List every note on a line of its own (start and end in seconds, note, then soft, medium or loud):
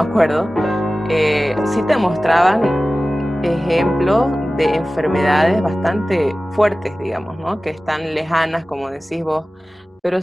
0.00 0.52 G1 medium
0.00 0.52 G2 medium
0.00 0.57 A#3 medium
0.00 0.57 D#4 medium
0.00 0.58 G4 medium
0.00 0.57 C#5 medium
0.56 2.59 G#1 medium
0.56 2.59 G#2 medium
0.56 1.31 G#3 medium
0.56 1.32 D#4 medium
0.56 1.32 F#4 medium
0.56 0.64 A#4 medium
0.64 1.36 C5 medium
1.56 2.36 G#3 medium
1.56 2.36 D#4 medium
1.56 1.92 F#4 medium
1.56 1.92 C5 medium
2.09 2.26 F#4 soft
2.09 2.25 D#5 medium
2.28 2.45 A#4 soft
2.28 2.44 F#5 medium
2.45 2.80 C5 soft
2.45 2.79 G#5 medium
2.62 3.75 C#2 medium
2.62 3.75 C#3 medium
2.62 3.49 G#3 medium
2.62 3.49 C#4 medium
2.62 3.50 F#4 medium
2.62 3.50 B4 medium
3.77 5.08 C#2 medium
3.77 5.08 C#3 medium
3.77 4.77 G#3 medium
3.77 4.77 C#4 medium
3.77 4.77 F4 medium
3.77 3.87 A#4 medium
3.86 4.81 B4 medium
4.20 4.62 F5 medium
4.64 5.08 G#5 medium
5.07 8.32 F#3 medium
5.07 8.36 C#4 medium
5.11 8.37 F#2 medium
5.11 8.39 F4 medium
5.16 8.41 A#4 medium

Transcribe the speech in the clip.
acuerdo, eh, sí te mostraban ejemplo de enfermedades bastante fuertes, digamos, ¿no? Que están lejanas, como decís vos. Pero